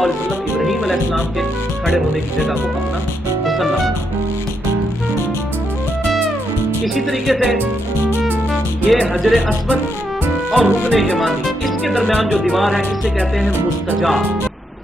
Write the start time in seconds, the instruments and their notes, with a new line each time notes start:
Already playing: grand piano B3 C4 G4, trumpet C5
0.13 trumpet A4, high conga
0.30 trumpet G4, high conga, short guiro
0.46 upright bass E2, grand piano A3 C4 G4, trumpet C5, high conga, short guiro
0.65 high conga, long guiro
0.83 high conga
0.90 grand piano B3 C4 G4
1.00 upright bass A1, high conga, short guiro
1.17 high conga, short guiro
1.34 grand piano B3 C#4 G4, trumpet C#5, high conga, long guiro
1.52 trumpet B4, high conga
1.69 trumpet C#5, high conga, short guiro
1.86 upright bass E2, grand piano B3 C#4 G4, high conga, short guiro
2.03 high conga, low conga, long guiro
2.21 high conga, low conga
2.29 grand piano B3 C#4 G4
2.38 upright bass D2, trumpet C#5, high conga, short guiro
2.55 trumpet B4, high conga, short guiro
2.73 grand piano C#4 E4 F#4, trumpet C#5, high conga, long guiro
2.91 high conga
3.08 high conga, short guiro
3.24 upright bass A1, grand piano C#4 E4 F#4, high conga, short guiro
3.43 trumpet E5, high conga, long guiro
3.60 trumpet D5, high conga
3.68 grand piano C#4 E4 F#4
3.77 upright bass F1, trumpet F#5, high conga, short guiro
3.95 high conga, short guiro
4.11 grand piano G#3 D#4 G4, high conga, long guiro
4.30 high conga
4.47 high conga, short guiro
4.64 upright bass A#1, grand piano G#3 D#4 G4, high conga, short guiro
4.82 high conga, low conga, long guiro
5.00 trumpet A#4, high conga, low conga
5.07 grand piano G#3 C4 D4
5.17 upright bass C2, trumpet F4, high conga, short guiro
5.34 trumpet D4, high conga, short guiro
5.50 grand piano A3 D4 E4, trumpet E4, long guiro, maracas
5.65 trumpet G4
5.70 high conga, maracas
5.76 trumpet C5
5.87 trumpet E5, high conga, short guiro, maracas
6.03 upright bass G2, grand piano A3 D4 E4, trumpet E5, high conga, short guiro, maracas
6.22 high conga, long guiro, maracas
6.39 high conga, maracas
6.46 grand piano A3 D4 E4
6.56 upright bass A2, high conga, short guiro, maracas
6.74 high conga, short guiro, maracas
6.90 grand piano A#3 C#4 G4, high conga, long guiro, maracas
7.09 high conga, maracas
7.25 high conga, short guiro, maracas
7.42 upright bass C#2, grand piano A#3 C#4 G4, high conga, short guiro, maracas
7.60 trumpet C#5, high conga, low conga, long guiro, maracas
7.78 trumpet E4, high conga, maracas
7.85 grand piano A#3 C#4 G4
7.95 upright bass D2, trumpet G4, high conga, short guiro, maracas
8.13 trumpet A#4, short guiro, maracas
8.29 grand piano F3 C4 E4, trumpet A4, high conga, long guiro, maracas
8.48 trumpet D4, high conga, maracas
8.65 high conga, short guiro, maracas
8.81 upright bass A1, grand piano F3 C4 E4, high conga, short guiro, maracas
9.00 high conga, long guiro, maracas
9.17 high conga, maracas
9.24 grand piano F3 C4 E4
9.34 upright bass E1, high conga, short guiro, maracas
9.52 high conga, short guiro, maracas
9.68 upright bass E2, grand piano C4 D4 E4, high conga, long guiro, maracas
9.82 trumpet A#4
9.93 trumpet G#4
10.05 trumpet G4
10.21 upright bass E2, grand piano C4 D4 E4, trumpet B4, high conga, long guiro, maracas
10.56 upright bass G1, grand piano G3 B3 D4, high conga, long guiro, maracas
10.74 trombone D3, trumpet F4
10.91 upright bass G1, trombone E3, grand piano G3 B3 D4, trumpet G4, high conga, long guiro, maracas
11.08 trombone E3, grand piano B3 D4 E4, trumpet A4, long guiro, maracas
11.25 trombone G3, grand piano B3 D4 E4, trumpet B4, high conga, maracas
11.43 trombone G3, grand piano B3 D4 E4, trumpet C5, high conga, short guiro, maracas
11.61 upright bass G2, trombone F3, grand piano B3 D4 E4, trumpet A4, high conga, short guiro, maracas
11.78 trombone G3, trumpet B4, high conga, long guiro, maracas
11.96 high conga, maracas
12.13 upright bass G2, grand piano B3 D4 E4, high conga, short guiro, maracas
12.31 trombone E3, trumpet G4, high conga, short guiro, maracas
12.48 trombone G3, grand piano A#3 C#4 F4, trumpet A#4, high conga, long guiro, maracas
12.66 trombone C#3, trumpet G4, high conga
12.83 high conga, short guiro, maracas
13.01 upright bass C2, trombone C3, trumpet E4, high conga, short guiro, maracas
13.18 high conga, long guiro, maracas
13.36 high conga
13.53 upright bass F2, grand piano A#3 D4 E4, high conga, short guiro, maracas
13.70 high conga, short guiro, maracas
13.88 grand piano G#3 D#4 G4, high conga, long guiro, maracas
14.05 trombone F3, grand piano G#3 D#4 G4, trumpet G#4, high conga
14.22 grand piano G#3 D#4 G4, high conga, short guiro, maracas
14.40 upright bass C2, grand piano G#3 D#4 G4, trombone G#3, trumpet C5, high conga, short guiro, maracas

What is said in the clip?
علیہ وسلم، ابراہیم علیہ السلام کے کھڑے ہونے کی جگہ کو اپنا مسلح بنا لو۔ اسی طریقے سے یہ حجر اسود اور رکن یمانی، اس کے درمیان جو دیوار ہے، اسے کہتے ہیں مستجاب۔